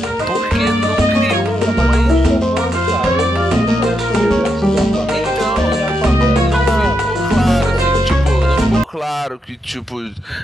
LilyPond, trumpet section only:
\new Staff \with { instrumentName = "Trumpet section" } { \time 4/4 \key ees \major \tempo 4 = 190 bes'8 c''4 d''4. ees''4 | des''8 bes'2. r8 | bes'8 c''4 d''4. ees''4 | c''8 bes'2 r4. |
bes'8 c''4 d''4. ees''4 | des''8 ces''2. r8 | bes'8 c''4 des''8 c''4 bes'8 c''8 | }